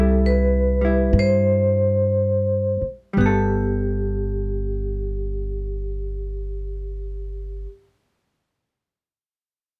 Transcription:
Already playing: upright bass C2, hollow-body jazz guitar G3 E4, vibraphone A4
0.26 vibraphone B4
0.81 hollow-body jazz guitar G3 E4
1.13 upright bass G2
1.19 vibraphone C5
2.82 muted upright bass stroke
3.13 upright bass G1, hollow-body jazz guitar G3
3.18 hollow-body jazz guitar B3, vibraphone G4
3.26 hollow-body jazz guitar A4

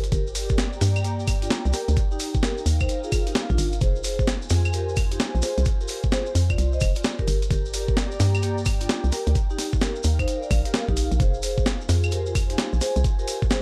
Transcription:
Already playing: fm bass G1, analog synth pad F4 G4 C5
0.04 analog synth pad D5 G5, closed hi-hat, maracas
0.12 fm bass G1, vibraphone G4 A#4, kick, closed hi-hat, maracas
0.27 maracas
0.35 vibraphone G4 A#4, open hi-hat, maracas
0.49 analog synth pad A#5, kick, maracas
0.58 snare, closed hi-hat, maracas
0.73 maracas
0.81 fm bass G2, vibraphone A#3 G4, snare, open hi-hat, maracas
0.96 claves, maracas
1.04 vibraphone A#3 G4, closed hi-hat, maracas
1.20 maracas
1.27 kick, open hi-hat, claves, maracas
1.42 vibraphone D4 F4, closed hi-hat, maracas
1.50 snare, closed hi-hat, maracas
1.65 fm bass C2, maracas
1.73 vibraphone G4 A#4, snare, open hi-hat, maracas
1.88 fm bass D2, closed hi-hat, maracas
1.97 analog synth pad D#4, kick, closed hi-hat, maracas
2.04 analog synth pad A#4
2.11 vibraphone D#4 G4, maracas
2.20 open hi-hat, maracas
2.34 kick, maracas
2.41 vibraphone G4 A#4, analog synth pad F5, snare, closed hi-hat, maracas
2.58 maracas
2.66 fm bass D#2, open hi-hat, maracas
2.80 vibraphone D#4 C5, kick, claves, maracas
2.89 closed hi-hat, maracas
3.04 vibraphone F4 G#4, maracas
3.12 kick, open hi-hat, claves, maracas
3.27 vibraphone D#4 G4, closed hi-hat, maracas
3.35 snare, closed hi-hat, maracas
3.50 fm bass A#1, vibraphone D4 F4, kick, maracas
3.58 fm bass G1, open hi-hat, maracas
3.73 closed hi-hat, maracas
3.81 fm bass F1, analog synth pad F4, vibraphone G#4 C5, kick, closed hi-hat, maracas
3.96 maracas
4.04 vibraphone G#4 C5, analog synth pad G#5, open hi-hat, maracas
4.13 analog synth pad C5
4.19 kick, maracas
4.27 snare, closed hi-hat, maracas
4.42 maracas
4.50 fm bass F2, vibraphone F4 G#4, snare, open hi-hat, maracas
4.65 claves, maracas
4.73 vibraphone G4 A#4, closed hi-hat, maracas
4.89 maracas
4.96 kick, open hi-hat, claves, maracas
5.11 vibraphone D#4 G4, closed hi-hat, maracas
5.20 snare, closed hi-hat, maracas
5.35 fm bass A#1, maracas
5.42 vibraphone G#4 C5, snare, open hi-hat, maracas
5.58 fm bass C2, closed hi-hat, maracas
5.65 kick, closed hi-hat, maracas
5.81 vibraphone G4 A#4, maracas
5.88 open hi-hat, maracas
6.03 kick, maracas
6.12 vibraphone G#4 C5, snare, closed hi-hat, maracas
6.26 maracas
6.35 fm bass F2, open hi-hat, maracas
6.50 vibraphone F4 D5, kick, claves, maracas
6.58 fm bass C2, closed hi-hat, maracas
6.73 vibraphone C5 D#5, maracas
6.80 fm bass F1, kick, open hi-hat, claves, maracas
6.95 vibraphone F4 D5, closed hi-hat, maracas
7.04 snare, closed hi-hat, maracas
7.19 vibraphone G4 A#4, kick, maracas
7.27 fm bass G1, analog synth pad G4, open hi-hat, maracas
7.42 analog synth pad A#5, closed hi-hat, maracas
7.47 vibraphone G4 A#4, analog synth pad D5, kick, closed hi-hat
7.51 fm bass G1, maracas
7.66 maracas
7.70 analog synth pad G5
7.74 vibraphone G4 A#4, open hi-hat, maracas
7.88 kick, maracas
7.97 snare, closed hi-hat, maracas
8.12 maracas
8.20 fm bass G2, vibraphone A#3 G4, snare, open hi-hat, maracas
8.34 claves, maracas
8.43 vibraphone A#3 G4, closed hi-hat, maracas
8.58 maracas
8.65 kick, open hi-hat, claves, maracas
8.80 vibraphone D4 F4, closed hi-hat, maracas
8.89 snare, closed hi-hat, maracas
9.04 fm bass C2, maracas
9.12 vibraphone G4 A#4, snare, open hi-hat, maracas
9.26 fm bass D2, closed hi-hat, maracas
9.35 analog synth pad D#4, kick, closed hi-hat, maracas
9.50 vibraphone D#4 G4, maracas
9.54 analog synth pad A#4 F5
9.59 snare, open hi-hat, maracas
9.73 kick, maracas
9.81 vibraphone G4 A#4, snare, closed hi-hat, maracas
9.96 maracas
10.03 fm bass D#2, open hi-hat, maracas
10.19 vibraphone D#4 C5, kick, closed hi-hat, claves, maracas
10.28 closed hi-hat, maracas
10.42 vibraphone A#4 D5, maracas
10.51 fm bass A#1, kick, open hi-hat, claves, maracas
10.65 vibraphone G4 A#4, closed hi-hat, maracas
10.74 snare, closed hi-hat, maracas
10.88 fm bass A#1, vibraphone D#4 G4, kick, maracas
10.97 open hi-hat, maracas
11.12 fm bass A#1, closed hi-hat, maracas
11.20 fm bass F1, analog synth pad F4, vibraphone G#4 C5, kick, closed hi-hat, maracas
11.34 maracas
11.40 vibraphone G#4 C5, analog synth pad C5, open hi-hat, maracas
11.48 analog synth pad G#5
11.58 kick, maracas
11.66 snare, closed hi-hat, maracas
11.81 maracas
11.89 fm bass F2, vibraphone F4 G#4, snare, open hi-hat, maracas
12.03 claves, maracas
12.11 vibraphone G4 A#4, closed hi-hat, maracas
12.26 maracas
12.35 kick, open hi-hat, claves, maracas
12.50 vibraphone D#4 G4, closed hi-hat, maracas
12.58 snare, closed hi-hat, maracas
12.73 fm bass A#1, maracas
12.81 vibraphone G#4 C5, snare, open hi-hat, maracas
12.96 fm bass C2, closed hi-hat, maracas
13.04 kick, closed hi-hat, maracas
13.19 vibraphone G4 A#4, maracas
13.28 open hi-hat, maracas
13.42 kick, maracas
13.50 vibraphone G#4 C5, snare, closed hi-hat, maracas

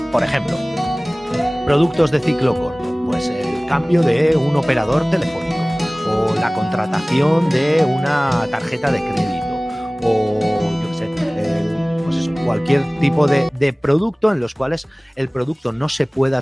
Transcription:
Already playing: nylon-string guitar A#3, twelve-string acoustic guitar D#4
0.15 upright bass C#2, nylon-string guitar A#3, twelve-string acoustic guitar E4
0.45 nylon-string guitar A#3, twelve-string acoustic guitar E4
0.73 nylon-string guitar A#3, twelve-string acoustic guitar F#4
0.97 twelve-string acoustic guitar A#4
1.02 nylon-string guitar A#3, twelve-string acoustic guitar G#4
1.31 upright bass B1, nylon-string guitar B3, twelve-string acoustic guitar F#4
1.61 nylon-string guitar F#4
1.89 nylon-string guitar B3
1.94 twelve-string acoustic guitar D#4
2.19 twelve-string acoustic guitar B3, nylon-string guitar F#4
2.49 upright bass F#2, nylon-string guitar B3
2.79 nylon-string guitar F#4
3.10 nylon-string guitar B3, twelve-string acoustic guitar F#4
3.40 nylon-string guitar F#4, twelve-string acoustic guitar G4
3.70 upright bass E2, nylon-string guitar E3
4.00 nylon-string guitar B3, twelve-string acoustic guitar F#4
4.30 nylon-string guitar E3, twelve-string acoustic guitar E4
4.58 nylon-string guitar B3
4.63 twelve-string acoustic guitar D#4
4.88 upright bass B1, nylon-string guitar E3
4.92 twelve-string acoustic guitar E4
5.18 nylon-string guitar B3, twelve-string acoustic guitar E4
5.45 nylon-string guitar E3
5.50 twelve-string acoustic guitar F#4
5.77 nylon-string guitar B3, twelve-string acoustic guitar G#4
6.03 upright bass F#2, nylon-string guitar F#3
6.28 twelve-string acoustic guitar G#4
6.33 nylon-string guitar C#4, twelve-string acoustic guitar F#4
6.62 nylon-string guitar F#3
6.89 nylon-string guitar C#4
6.93 twelve-string acoustic guitar G#4
7.08 twelve-string acoustic guitar A#4
7.16 upright bass C#2, nylon-string guitar F#3
7.46 nylon-string guitar C#4
7.51 twelve-string acoustic guitar G#4
7.72 nylon-string guitar F#3
7.79 twelve-string acoustic guitar F#4
8.00 nylon-string guitar C#4
8.06 twelve-string acoustic guitar B4
8.28 upright bass B1, nylon-string guitar B3, twelve-string acoustic guitar B4
8.57 nylon-string guitar B3, twelve-string acoustic guitar A4
8.84 nylon-string guitar B3, twelve-string acoustic guitar G4
9.13 nylon-string guitar B3, twelve-string acoustic guitar F#4
9.42 upright bass B1, nylon-string guitar B3
9.71 nylon-string guitar B3
10.00 nylon-string guitar B3, twelve-string acoustic guitar F#4
10.30 nylon-string guitar B3
10.41 twelve-string acoustic guitar F#4
10.56 upright bass E2, nylon-string guitar E3, twelve-string acoustic guitar E4
10.87 nylon-string guitar E3
11.16 nylon-string guitar E3, twelve-string acoustic guitar B3
11.44 nylon-string guitar E3, twelve-string acoustic guitar E4
11.73 upright bass B1, nylon-string guitar E3
12.04 nylon-string guitar E3, cello C4
12.36 nylon-string guitar E3, cello B3, twelve-string acoustic guitar F#4
12.68 nylon-string guitar E3, twelve-string acoustic guitar G4
12.96 upright bass E2, nylon-string guitar E3
13.28 nylon-string guitar B3, twelve-string acoustic guitar F#4

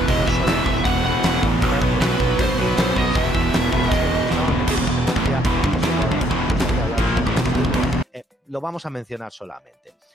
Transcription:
Already playing: overdriven electric guitar B3, lead electric guitar B4
0.08 fingered electric bass E1, overdriven electric guitar E2 B2 E3, lead electric guitar D#5, kick, open hi-hat
0.27 fingered electric bass E1, overdriven electric guitar E2 B2 E3, lead electric guitar E5, kick
0.47 fingered electric bass E1, overdriven electric guitar E2 B2 E3, snare, open hi-hat
0.66 fingered electric bass E1, overdriven electric guitar E2 B2 E3, kick
0.85 fingered electric bass E1, overdriven electric guitar E2 B2 E3, lead electric guitar F#5, kick, open hi-hat
1.04 overdriven electric guitar E2 B2 E3, lead electric guitar F#5
1.23 fingered electric bass E1, overdriven electric guitar E2 B2 E3, snare, open hi-hat
1.43 fingered electric bass A1, overdriven electric guitar E2 B2 E3, kick
1.62 fingered electric bass B1, overdriven electric guitar B2 F#3 B3, kick, open hi-hat
1.82 fingered electric bass B1, overdriven electric guitar B2 F#3 B3, kick
2.01 fingered electric bass B1, overdriven electric guitar B2 F#3 B3, lead electric guitar B4, snare, open hi-hat
2.20 fingered electric bass B1, overdriven electric guitar B2 F#3 B3, kick
2.39 fingered electric bass B1, overdriven electric guitar B2 F#3 B3, lead electric guitar C5, kick, open hi-hat
2.58 fingered electric bass B1, overdriven electric guitar B2 F#3 B3, lead electric guitar B4
2.77 fingered electric bass B1, overdriven electric guitar B2 F#3 B3, lead electric guitar C5, snare, open hi-hat
2.96 fingered electric bass B1, overdriven electric guitar B2 F#3 B3, lead electric guitar D#5, kick
3.15 fingered electric bass E1, overdriven electric guitar E2 B2 E3, lead electric guitar E5, kick, open hi-hat
3.35 fingered electric bass E1, overdriven electric guitar E2 B2 E3, kick
3.53 fingered electric bass E1, overdriven electric guitar E2 B2 E3, snare, open hi-hat
3.73 fingered electric bass E1, overdriven electric guitar E2 B2 E3, kick
3.83 snare
3.89 fingered electric bass E1, overdriven electric guitar E2 B2 E3, lead electric guitar D#5, kick, open hi-hat
4.11 overdriven electric guitar E2 B2 E3
4.30 fingered electric bass E1, overdriven electric guitar E2 B2 E3, snare
4.48 fingered electric bass E1, overdriven electric guitar E2 B2 E3, floor tom
4.67 fingered electric bass E1, overdriven electric guitar E2 B2, kick, crash
4.78 fingered electric bass E1, overdriven electric guitar E2 B2, kick
4.87 fingered electric bass E1, overdriven electric guitar E2 B2, kick
5.07 snare, crash
5.16 fingered electric bass A1, overdriven electric guitar A2 E3, kick, snare
5.26 fingered electric bass E1, overdriven electric guitar E2 B2, kick
5.45 fingered electric bass E1, overdriven electric guitar E2 B2 E3, kick, crash
5.64 fingered electric bass G1, overdriven electric guitar G2 D3, kick
5.73 fingered electric bass E1, overdriven electric guitar E2 B2, kick
5.82 fingered electric bass E2, overdriven electric guitar E3 B3 E4, snare, crash
6.02 fingered electric bass E1, overdriven electric guitar E2 B2, kick
6.11 fingered electric bass G1, overdriven electric guitar G2 D3, kick
6.21 fingered electric bass E1, overdriven electric guitar E2 B2, kick, crash
6.30 fingered electric bass E1, overdriven electric guitar E2 B2 E3, kick
6.49 fingered electric bass E1, overdriven electric guitar E2 B2, kick
6.59 fingered electric bass E1, overdriven electric guitar E2 B2, snare, crash
6.69 fingered electric bass E1, overdriven electric guitar E2 B2, kick, snare
6.98 fingered electric bass A#1, overdriven electric guitar A#2 F3 A#3, kick, crash
7.16 fingered electric bass E1, overdriven electric guitar E2 B2, kick
7.26 fingered electric bass A1, overdriven electric guitar A2 E3, kick
7.35 fingered electric bass E1, overdriven electric guitar E2 B2, snare, crash
7.45 fingered electric bass E1, overdriven electric guitar E2 B2, kick
7.55 fingered electric bass E1, overdriven electric guitar E2 B2, kick, snare
7.64 fingered electric bass E1, overdriven electric guitar E2 B2, kick
7.74 fingered electric bass E1, overdriven electric guitar E2 B2, kick, crash
7.83 fingered electric bass E1, overdriven electric guitar E2 B2, kick
7.92 fingered electric bass E1, overdriven electric guitar E2 B2, kick

